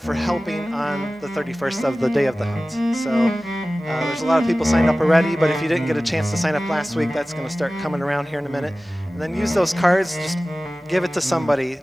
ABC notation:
X:1
M:3/4
L:1/16
Q:1/4=78
K:Eb
V:1 name="Cello" clef=bass
E,, G, A, B, G, A, G, F, G, C B, A, | A,, E, B, C B, A, G, F, E, D C B, | E,, E, F, G, E, D, C, B,, A,, F, G, A, | B,, D, E, F, G, F, D, E, C, A,, G,, F,, |
E,, E, F, G, E, F, E, D, E, D, C, B,, |]